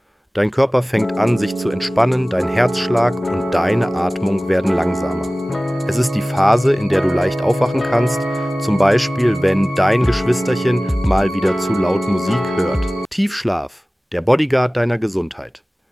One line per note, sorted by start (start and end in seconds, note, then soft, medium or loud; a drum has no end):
0.96 2.36 F#3 medium
0.96 2.37 C#4 medium
0.96 2.37 G#4 medium
0.96 13.05 C#6 medium
0.96 cabasa soft
1.00 2.38 A4 medium
1.00 2.39 E5 medium
1.15 cabasa soft
1.27 cabasa medium
1.43 cabasa soft
1.56 cabasa soft
1.71 cabasa soft
1.84 cabasa medium
1.99 cabasa soft
2.12 cabasa soft
2.28 cabasa soft
2.37 3.21 F#3 medium
2.37 3.21 C#4 medium
2.37 3.22 G#4 medium
2.37 3.23 A4 medium
2.37 cabasa medium
2.43 3.23 E5 medium
2.56 cabasa soft
2.68 cabasa soft
2.84 cabasa soft
2.97 cabasa medium
3.13 cabasa soft
3.22 4.62 F#3 medium
3.22 4.63 C#4 medium
3.22 4.63 G#4 medium
3.22 cabasa soft
3.26 4.64 A4 medium
3.26 4.65 E5 medium
3.41 cabasa soft
3.54 cabasa medium
3.69 cabasa soft
3.82 cabasa soft
3.98 cabasa soft
4.10 cabasa medium
4.26 cabasa soft
4.38 cabasa soft
4.54 cabasa soft
4.64 5.47 F#3 medium
4.64 5.48 C#4 medium
4.64 5.49 G#4 medium
4.64 cabasa medium
4.68 5.49 A4 medium
4.68 5.50 E5 medium
4.82 cabasa soft
4.95 cabasa soft
5.11 cabasa soft
5.23 cabasa medium
5.39 cabasa soft
5.49 6.89 C#3 medium
5.49 6.89 C#4 medium
5.49 6.90 E4 medium
5.49 cabasa soft
5.53 6.91 B4 medium
5.53 6.91 D#5 medium
5.67 cabasa soft
5.80 cabasa medium
5.96 cabasa soft
6.08 cabasa soft
6.24 cabasa soft
6.36 cabasa medium
6.52 cabasa soft
6.65 cabasa soft
6.80 cabasa soft
6.90 7.74 C#3 medium
6.90 7.74 C#4 medium
6.90 7.75 E4 medium
6.90 cabasa medium
6.95 7.76 B4 medium
6.95 7.76 D#5 medium
7.09 cabasa soft
7.21 cabasa soft
7.37 cabasa soft
7.50 cabasa medium
7.65 cabasa soft
7.75 9.15 C#3 medium
7.75 9.16 C#4 medium
7.75 9.16 E4 medium
7.75 cabasa soft
7.79 9.17 B4 medium
7.79 9.18 D#5 medium
7.94 cabasa soft
8.06 cabasa medium
8.22 cabasa soft
8.35 cabasa soft
8.50 cabasa soft
8.63 cabasa medium
8.79 cabasa soft
8.91 cabasa soft
9.07 cabasa soft
9.19 cabasa medium
9.35 cabasa soft
9.48 cabasa soft
9.63 cabasa soft
9.76 cabasa medium
9.92 cabasa soft
10.02 11.41 F#3 medium
10.02 11.42 C#4 medium
10.02 11.43 G#4 medium
10.02 11.43 A4 medium
10.02 kick loud
10.02 cabasa soft
10.07 11.44 E5 medium
10.20 cabasa soft
10.33 cabasa medium
10.48 cabasa soft
10.61 cabasa soft
10.77 cabasa soft
10.89 kick medium
10.89 cabasa medium
11.04 kick loud
11.04 cabasa soft
11.18 cabasa soft
11.34 cabasa soft
11.43 12.26 F#3 medium
11.43 12.27 C#4 medium
11.43 12.28 G#4 medium
11.43 12.28 A4 medium
11.43 cabasa medium
11.48 12.29 E5 medium
11.62 cabasa soft
11.75 cabasa soft
11.90 cabasa soft
12.02 cabasa medium
12.18 cabasa soft
12.28 13.05 F#3 medium
12.28 13.05 C#4 medium
12.28 13.05 G#4 medium
12.28 cabasa soft
12.32 13.05 A4 medium
12.32 13.05 E5 medium
12.47 cabasa soft
12.59 cabasa medium
12.74 kick medium
12.74 cabasa soft
12.88 cabasa soft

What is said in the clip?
Dein Körper fängt an, sich zu entspannen, dein Herzschlag und deine Atmung werden langsamer. Es ist die Phase, in der du leicht aufwachen kannst, zum Beispiel wenn dein Geschwisterchen mal wieder zu laut Musik hört. Tiefschlaf, der Bodyguard deiner Gesundheit.